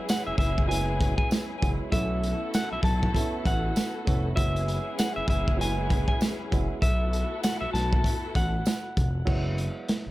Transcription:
Already playing: F#3 G#3 B3 C#4 E4 G#4 B4
0.09 F#5, snare, closed hi-hat, tambourine
0.27 F#1 E5
0.38 F#1 E5, kick, closed hi-hat
0.58 kick
0.67 F#3 G#3 B3 E4 G#5, closed hi-hat
1.01 kick, closed hi-hat
1.18 G#5, kick
1.31 snare, closed hi-hat, tambourine
1.61 F#1 F#3 G#3 B3 E4, kick, closed hi-hat
1.91 B1 A3 B3 C#4 E4 F#4 A4 E5, kick, closed hi-hat
1.95 E4
2.23 closed hi-hat
2.54 F#5, snare, closed hi-hat, tambourine
2.72 B1 E5
2.83 B1 A5, kick, closed hi-hat
3.03 kick
3.14 A3 B3 C#4 E4, kick, closed hi-hat
3.45 A1 F#5, kick, closed hi-hat
3.76 snare, closed hi-hat, tambourine
4.05 F1 A3 B3 C#4 E4, kick, closed hi-hat
4.35 F#1 F#3 G#3 B3 C#4 E4 G#4 B4 E5, kick, closed hi-hat
4.56 closed hi-hat
4.68 closed hi-hat
4.99 F#5, snare, closed hi-hat, tambourine
5.16 F#1 E5
5.28 F#1 E5, kick, closed hi-hat
5.48 kick
5.57 F#3 G#3 B3 E4
5.61 G#5, closed hi-hat
5.90 kick, closed hi-hat
6.08 G#5, kick
6.21 snare, closed hi-hat, tambourine
6.51 F#1 F#3 G#3 B3 E4, kick, closed hi-hat
6.82 B1 A3 B3 E4 F#4 A4 E5, kick, closed hi-hat
7.13 closed hi-hat
7.43 F#5, snare, closed hi-hat, tambourine
7.61 B1 E5
7.73 B1 A5, snare, closed hi-hat
7.93 kick
8.04 kick, closed hi-hat
8.35 A1 F#5, kick, closed hi-hat
8.66 snare, closed hi-hat, tambourine
8.97 F1, kick, closed hi-hat
9.25 F#1 F#3 G#3 B3 E4, kick, crash
9.58 closed hi-hat
9.89 snare, closed hi-hat
10.06 F#1

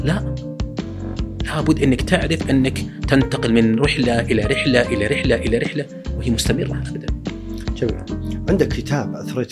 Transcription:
Already playing: C2 D#3 A#3 C5
0.00 D4
0.20 shaker
0.37 closed hi-hat
0.59 A#1, kick, closed hi-hat, shaker
0.77 F#1 G#3 A#3 E4, finger snap, snare, closed hi-hat, shaker
0.99 shaker
1.17 F#1, kick, closed hi-hat, shaker
1.39 kick, closed hi-hat, shaker
1.59 F1 G3 A3 D#4, closed hi-hat, shaker
1.81 shaker
1.99 F1, kick, closed hi-hat
2.21 F2, kick, snare, closed hi-hat, shaker
2.40 F1 D#3 G3 A3 D4, finger snap, snare, closed hi-hat, shaker
2.64 F1, shaker
2.80 closed hi-hat
3.02 B1, kick, closed hi-hat, shaker
3.21 A#1 D3 C4 A4 A#4, kick, closed hi-hat, shaker
3.43 shaker
3.61 closed hi-hat
3.84 A1, kick, shaker
4.02 E1 F#3 G#3 C#4, finger snap, snare, closed hi-hat, shaker
4.24 shaker
4.42 G#1 D#5, kick, closed hi-hat, shaker
4.65 snare, shaker
4.84 D#2 F3 G3 C4 C5, closed hi-hat, shaker
5.05 shaker
5.24 D#2, kick, closed hi-hat
5.45 D#3, kick, shaker
5.64 finger snap, snare, closed hi-hat, shaker
5.89 shaker
6.05 C#2, closed hi-hat
6.26 closed hi-hat, shaker
6.45 C2 D#3 A#3 D4, kick, closed hi-hat, shaker
6.69 shaker
6.85 closed hi-hat, shaker
7.08 A#1, kick, shaker
7.25 F#1 G#3, finger snap, snare, closed hi-hat
7.29 A#3 E4, finger snap, shaker
7.49 shaker
7.65 F#1, kick, open hi-hat, shaker
7.89 kick, closed hi-hat, shaker
8.07 F1 G3 A3, closed hi-hat, shaker
8.11 D#4
8.30 shaker
8.48 F1, kick, closed hi-hat
8.70 kick, snare, closed hi-hat, shaker
8.91 D#3 G3 A3 D4

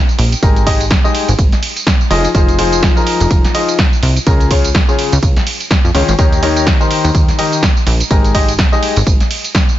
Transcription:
0.09 tambourine
0.19 A#1, open hi-hat, ride
0.32 closed hi-hat, tambourine
0.43 G#1 G#3 D#4 G4 G#4 A#4, kick, closed hi-hat, ride, tambourine
0.56 closed hi-hat, tambourine
0.67 G#3 D#4 G4 G#4 D#5, kick, open hi-hat, ride
0.80 closed hi-hat, tambourine
0.91 kick, snare, closed hi-hat, ride, tambourine
1.04 G#3 D#4 G4 G#4 D#5, tambourine
1.15 open hi-hat, ride
1.28 G#1, closed hi-hat, tambourine
1.39 G#1, kick, closed hi-hat, ride, tambourine
1.52 snare, closed hi-hat, tambourine
1.63 open hi-hat, ride
1.76 closed hi-hat, tambourine
1.87 kick, snare, closed hi-hat, ride, tambourine
2.01 tambourine
2.11 F1 F3 D#4 F4 G#4 D#5, open hi-hat, ride
2.25 closed hi-hat, tambourine
2.35 F1 F3 D#4 F4 G#4 C5, kick, closed hi-hat, ride, tambourine
2.48 closed hi-hat, tambourine
2.59 F3 D#4 F4 G#4 C5, open hi-hat, ride
2.72 closed hi-hat, tambourine
2.83 kick, snare, closed hi-hat, ride, tambourine
2.96 F3 D#4 F4 G#4 A#4, tambourine
3.07 open hi-hat, ride
3.20 F1, closed hi-hat, tambourine
3.31 F1, kick, closed hi-hat, ride, tambourine
3.45 snare, closed hi-hat, tambourine
3.55 F3 D#4 F4 G#4 D#5, open hi-hat, ride
3.69 closed hi-hat, tambourine
3.79 kick, snare, closed hi-hat, ride, tambourine
3.93 tambourine
4.03 C2, open hi-hat, ride
4.16 closed hi-hat, tambourine
4.27 C#2 C#3 C#4 F4 G#4 A#4, kick, closed hi-hat, ride, tambourine
4.40 closed hi-hat, tambourine
4.51 C#3 C#4 F4 G#4 C#5, kick, open hi-hat, ride
4.64 closed hi-hat, tambourine
4.75 kick, snare, closed hi-hat, ride, tambourine
4.88 C#3 C#4 F4 G#4 C#5, tambourine
4.99 open hi-hat, ride
5.12 C#2, closed hi-hat, tambourine
5.23 C#2, kick, closed hi-hat, ride, tambourine
5.36 snare, closed hi-hat, tambourine
5.47 open hi-hat, ride
5.60 closed hi-hat, tambourine
5.71 kick, snare, closed hi-hat, ride, tambourine
5.84 F2, tambourine
5.95 C#2 D#3 C#4 F4 G#4 C#5, open hi-hat, ride
6.08 G#1, closed hi-hat, tambourine
6.19 D#2 D#3 D#4 G4 A#4 C#5, kick, closed hi-hat, ride, tambourine
6.33 closed hi-hat, tambourine
6.43 D#3 D#4 G4 A#4 C#5, open hi-hat, ride
6.57 closed hi-hat, tambourine
6.67 kick, snare, closed hi-hat, ride, tambourine
6.80 D#3 D#4 G4 A#4 C5, tambourine
6.91 open hi-hat, ride
7.04 D#2, closed hi-hat, tambourine
7.15 D#2, kick, closed hi-hat, ride, tambourine
7.29 snare, closed hi-hat, tambourine
7.39 D#3 D#4 G4 A#4 D#5, open hi-hat, ride
7.52 closed hi-hat, tambourine
7.63 kick, snare, closed hi-hat, ride, tambourine
7.77 tambourine
7.87 A#1, open hi-hat, ride
8.00 closed hi-hat, tambourine
8.11 G#1 G#3 D#4 G4 G#4 A#4, kick, closed hi-hat, ride, tambourine
8.24 closed hi-hat, tambourine
8.35 G#3 D#4 G4 G#4 D#5, kick, open hi-hat, ride
8.48 closed hi-hat, tambourine
8.59 kick, snare, closed hi-hat, ride, tambourine
8.72 G#3 D#4 G4 G#4 D#5, tambourine
8.83 open hi-hat, ride
8.96 G#1, closed hi-hat, tambourine
9.07 G#1, kick, closed hi-hat, ride, tambourine
9.20 snare, closed hi-hat, tambourine
9.31 open hi-hat, ride
9.44 closed hi-hat, tambourine
9.55 kick, snare, closed hi-hat, ride, tambourine
9.69 tambourine

